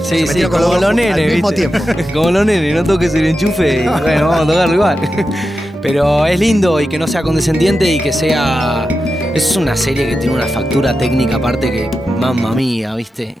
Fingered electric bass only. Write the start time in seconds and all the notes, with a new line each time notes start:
Already playing: F2
0.25 C2
0.41 A#1
1.17 F2
1.63 A1
2.38 E2
2.69 A1
2.84 G#1
3.60 D#2
4.06 D2
4.82 F#2
5.27 G2
6.02 D2
6.48 F2
7.24 A#1
7.53 D2
7.69 D#2
8.45 D#2
8.90 E2
9.65 A1
10.11 D2
10.86 D2
11.32 C#2
12.06 F#2
12.52 G#2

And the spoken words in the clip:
Sí, se sí, metieron con como los los nenes, al mismo tiempo. como los nenes, no toques el enchufe y bueno, vamos a tocarlo igual. Pero es lindo y que no sea condescendiente y que sea... Es una serie que tiene una factura técnica aparte que, mamma mía, ¿viste?